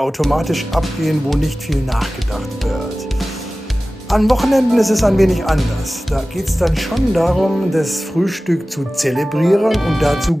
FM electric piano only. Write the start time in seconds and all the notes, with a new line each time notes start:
0.23 A2 G3 C4 D4 B4
2.32 A2 G3 C4 D4 B4
2.61 G3 C4 D4 A4
4.40 A5
4.70 G3 C4 D4 A4 E5
4.99 G3 B3 D4 B4
5.06 C4
6.77 G3 C4 D4 B4
7.36 G3 C4 D4 A4
8.86 D5
9.15 A5
9.35 E4 C5
9.45 G4 E5
9.65 F#4 D5
9.74 C3 G3 B3 D4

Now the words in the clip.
automatisch abgehen, wo nicht viel nachgedacht wird. An Wochenenden ist es ein wenig anders. Da geht es dann schon darum, das Frühstück zu zelebrieren und dazu